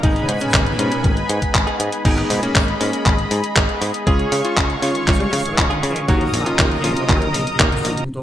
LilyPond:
<<
  \new Staff \with { instrumentName = "Analog synth pad" } { \time 4/4 \key aes \dorian \tempo 4 = 119 << { <ces'' aes'' ces'''>1 | <ees'' ces'''>1 | <des'' f'' des'''>1 | <ees'' bes'' ees'''>1 | } \\ { ees'1 | aes'1~ | aes'1 | bes'1 | } >> }
  \new Staff \with { instrumentName = "Clean electric guitar" } { \time 4/4 \key aes \dorian <aes ces' ees' aes'>2.~ <aes ces' ees' aes'>16 <aes ces' ees' aes'>8. | <aes ees' aes'>2. <aes ces' ees' aes'>4 | <aes des' f' aes'>2.~ <aes des' f' aes'>16 <aes des' f' aes'>8. | <ges bes ees' bes'>2. <bes ees' ges' bes'>4 | }
  \new Staff \with { instrumentName = "Electric grand piano" } { \time 4/4 \key aes \dorian ees'8 r16 des'8 r16 des'8 r2 | <ces' ees'>8 r16 <bes des'>8 r16 <bes des'>8 r2 | <f' aes'>8 r16 <des' f'>8 r16 <des' f'>8 r2 | <ees' ges'>8 r16 <des' f'>8 r16 <des' f'>8 r2 | }
  \new Staff \with { instrumentName = "Picked electric bass" } { \clef bass \time 4/4 \key aes \dorian aes,,8 aes,8 aes,,8 aes,8 aes,,8 aes,8 aes,,8 aes,8 | aes,,8 aes,8 aes,,8 aes,8 aes,,8 aes,8 aes,,8 aes,8 | des,8 des8 des,8 des8 des,8 des8 des,8 des8 | ees,8 bes,,8 ees,8 bes,,8 ees,8 bes,,8 ees,8 bes,,8 | }
  \new DrumStaff \with { instrumentName = "Drums" } \drummode { \time 4/4 <hh bd>16 hh16 hh16 hh16 <hc hh bd>16 hh16 hh16 hh16 <hh bd>16 hh16 hh16 <hh bd>16 <hc hh bd>16 hh16 hh16 hh16 | <cymc hh bd>16 hh16 hho16 hh16 <hc hh bd>16 hh16 hho16 hh16 <hc hh bd>16 hh16 hho16 hh16 <hc hh bd>16 hh16 hho16 hh16 | <hh bd>16 hh16 hho16 hh16 <hc hh bd>16 hh16 hho16 hh16 <hc hh bd>16 hh16 hho16 hh16 <hc hh bd>16 hh16 hho16 hh16 | <hh bd>16 hh16 hho16 hh16 <hc hh bd>16 hh16 hho16 hh16 <hc hh bd>16 hh16 hho16 hh16 <hc hh bd>16 hh16 hho16 hh16 | }
>>